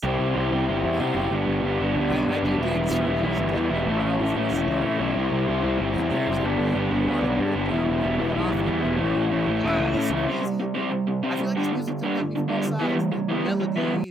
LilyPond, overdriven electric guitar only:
\new Staff \with { instrumentName = "Overdriven electric guitar" } { \clef bass \time 4/4 \key c \lydian \tempo 4 = 188 <c g c' e' g'>4 <c g c' e' g'>8 <c g c' e' g'>8 <c g c' e' g'>4 <c g c' e' g'>8 <c g c' e' g'>8 | <g, d g b d'>4 <g, d g b d'>8 <g, d g b d'>8 <g, d g b d'>4 <g, d g b d'>8 <g, d g b d'>8 | <e g b e'>4 <e g b e'>8 <e g b e'>8 <e g b e'>4 <e g b e'>8 <e g b e'>8 | <a, e a cis' e'>4 <a, e a cis' e'>8 <a, e a cis' e'>8 <a, e a cis' e'>4 <a, e a cis' e'>8 <a, e a cis' e'>8 |
<c g c' e'>4 <c g c' e'>8 <c g c' e'>8 <c g c' e'>4 <c g c' e'>8 <c g c' e'>8 | <g, d g b d'>4 <g, d g b d'>8 <g, d g b d'>8 <g, d g b d'>4 <g, d g b d'>8 <g, d g b d'>8 | <e g b e'>4 <e g b e'>8 <e g b e'>8 <e g b e'>4 <e g b e'>8 <e g b e'>8 | <a, e a cis' e'>4 <a, e a cis' e'>8 <a, e a cis' e'>8 <a, e a cis' e'>4 <a, e a cis' e'>8 <a, e a cis' e'>8 |
<c g c'>8 <c g>8 <c g>8 <c g c'>8 <c g>8 <c g>8 <c g c'>8 <c g>8 | <g, d g>8 <g, d>8 <g, d>8 <g, d g>8 <g, d>8 <g, d>8 <g, d g>8 <g, d>8 | <e g b>8 <e g>8 <e g>8 <e g b>8 <e g>8 <e g>8 <e g b>8 <e g>8 | }